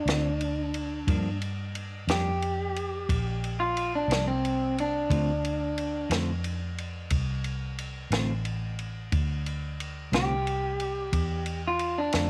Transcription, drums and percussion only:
0.08 snare, ride
0.41 ride
0.74 ride
1.08 kick, ride
1.42 ride
1.75 ride
2.09 snare, ride
2.42 ride
2.76 ride
3.09 kick, ride
3.44 ride
3.77 ride
4.11 snare, ride
4.45 ride
4.78 ride
5.11 kick, ride
5.45 ride
5.78 ride
6.11 snare, ride
6.44 ride
6.78 ride
7.10 kick, ride
7.44 ride
7.78 ride
8.12 snare, ride
8.45 ride
8.79 ride
9.12 kick, ride
9.46 ride
9.80 ride
10.13 snare, ride
10.47 ride
10.80 ride
11.13 kick, ride
11.46 ride
11.79 ride
12.12 snare, ride

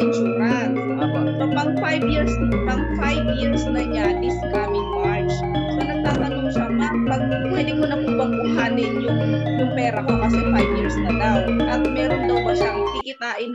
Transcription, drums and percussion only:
0.01 kendang low
0.13 kendang slap
0.25 kendang slap
0.50 kendang slap, kendang high, kendang low
0.76 kendang slap
0.88 kendang slap
1.14 kendang slap
1.39 kendang slap
1.52 kendang slap, kendang low
1.77 kendang high
2.02 kendang low
2.27 kendang slap
2.52 kendang high, kendang low
2.77 kendang slap
2.91 kendang slap
3.28 kendang low
3.41 kendang slap
3.54 kendang low
3.79 kendang high
4.05 kendang low
4.30 kendang slap
4.55 kendang high, kendang low
4.80 kendang slap
4.93 kendang slap
5.30 kendang low
5.44 kendang slap
5.56 kendang low
5.81 kendang high
6.05 kendang high, kendang low
6.31 kendang slap
6.57 kendang high, kendang low
6.82 kendang slap
7.32 kendang low
7.45 kendang slap
7.57 kendang low
7.83 kendang high
8.08 kendang high, kendang low
8.21 kendang slap
8.34 kendang slap
8.59 kendang slap, kendang high, kendang low
8.84 kendang slap
8.96 kendang slap
9.21 kendang slap
9.46 kendang slap
9.59 kendang slap, kendang low
9.71 kendang low
9.84 kendang high
9.97 kendang high
10.09 kendang low
10.35 kendang slap
10.60 kendang high, kendang low
10.85 kendang slap
10.97 kendang slap
11.35 kendang low
11.47 kendang slap
11.60 kendang low
11.85 kendang high
12.11 kendang low
12.36 kendang slap
12.61 kendang high, kendang low
12.86 kendang slap

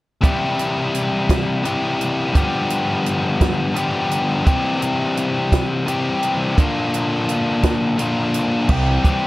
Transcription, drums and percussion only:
0.23 kick, closed hi-hat
0.59 closed hi-hat
0.95 closed hi-hat
1.29 kick, snare, closed hi-hat
1.65 closed hi-hat
2.01 closed hi-hat
2.35 kick, closed hi-hat
2.70 closed hi-hat
3.06 closed hi-hat
3.41 kick, snare, closed hi-hat
3.76 closed hi-hat
4.11 closed hi-hat
4.47 kick, closed hi-hat
4.82 closed hi-hat
5.17 closed hi-hat
5.52 kick, snare, closed hi-hat
5.88 closed hi-hat
6.23 closed hi-hat
6.58 kick, closed hi-hat
6.94 closed hi-hat
7.29 closed hi-hat
7.63 kick, snare, closed hi-hat
7.99 closed hi-hat
8.34 closed hi-hat
8.69 kick, crash
9.05 kick, closed hi-hat

